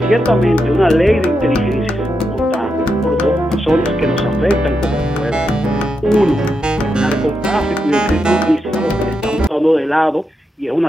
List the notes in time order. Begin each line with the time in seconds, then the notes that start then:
Already playing: B1
0.00 G3 B3 D4 E4
0.10 high conga
0.17 G3 B3 D4 E4
0.25 B1 B4, high bongo, low bongo, high conga
0.42 G#4, high bongo, high conga
0.58 A3 B3 D4 F4 A4, high bongo
0.75 G4, high bongo, high conga
0.90 E4, high bongo, high conga
1.06 E2 A3 B3 C#4 D4 F4, high conga, low conga
1.23 G#3 B3 D4 E4, high bongo
1.40 B1 G#3 B3 C4 D4 E4, high bongo, high conga
1.55 A1 B3, high bongo, low bongo, high conga
1.72 A3, high bongo, high conga
1.88 G3, high bongo, high conga
1.97 G3 B3 C4 E4
2.05 F3, high bongo, high conga
2.20 A3, high bongo, high conga
2.37 E2 C4, high bongo, high conga
2.54 B3, high bongo, high conga
2.62 G3 B3 C4 E4
2.70 E4, high conga
2.78 G3 B3 C4 E4
2.86 D2 G4, high bongo, low bongo, high conga
3.03 B4, high bongo, high conga
3.18 F3 A3 C4 E4 C5, high bongo, high conga
3.36 F4, high bongo, high conga
3.52 high bongo, high conga
3.68 G1 F3 A3 C4 E4, high conga, low conga
3.83 F3 G#3 B3 D4, high bongo, high conga, low conga
4.01 B1 F3 G#3 B3 D4, high bongo, high conga
4.17 C2, high bongo, low bongo, high conga
4.33 high bongo, high conga
4.50 E3 G3 B3 D4, high bongo, high conga
4.67 high bongo, high conga
4.82 D3, high bongo, high conga
4.91 E3 G3 B3 D4
4.99 C2, high bongo, high conga
5.15 high bongo, high conga
5.31 E3 G3 B3 D4, high conga
5.47 A#1 D3, high bongo, low bongo, high conga
5.63 C#3 E3 G3 B3 D4, high bongo, high conga
5.80 high bongo, high conga
5.97 high bongo, high conga
6.04 F3 G#3 C4 C#4
6.12 C#3, high bongo, high conga
6.29 A1, high conga, low conga
6.38 F3 G#3 C4 C#4
6.45 high bongo, high conga, low conga
6.61 A1 D#3, high bongo, high conga
6.78 G#1 C#3 E3 G3 B3 C#4, high bongo, low bongo, high conga
6.94 C3, high bongo, high conga
7.11 G3 A#3 C4 D#4, high bongo
7.28 high bongo, high conga
7.44 G3, high bongo, high conga
7.52 G3 A#3 C4 D#4
7.60 D#2, high bongo, high conga
7.76 high bongo, high conga
7.92 G3 G#3 A#3 C4 D#4, high conga
8.08 E2 F3, high bongo, low bongo, high conga
8.24 E3 G3 A#3 C4 D#4, high bongo, high conga
8.40 high bongo, high conga
8.57 high bongo, high conga
8.65 G3 B3 D4 F#4
8.73 G3, high bongo, high conga
8.90 A1, high bongo, high conga, low conga
8.98 G3 B3 D4 F#4, high bongo
9.05 high conga
9.12 low bongo
9.22 C#2 A3, high bongo, high conga
9.33 low bongo
9.38 D2 G3 A#3 C#4 E4, high conga
9.44 low bongo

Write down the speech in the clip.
ciertamente una ley de inteligencia es importante por dos razones que nos afectan como pueblo. Uno, el narcotráfico y el crimen organizado que le estamos dando de lado y es una